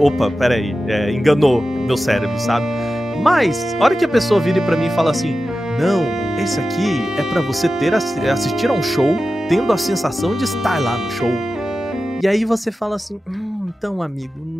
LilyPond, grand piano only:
\new Staff \with { instrumentName = "Grand piano" } { \time 3/4 \key f \dorian \tempo 4 = 89 <f, aes>8 c8 f'8 aes8 g'8 aes8 | bes,8 bes8 f'8 bes8 bes'8 bes8 | bes,8 f8 f'8 bes8 bes'8 bes8 | aes,8 c'8 f'8 c'8 g'8 c'8 |
aes,8 aes8 f'8 c'8 g'8 c'8 | g,8 bes8 f'8 bes8 g'8 bes8 | }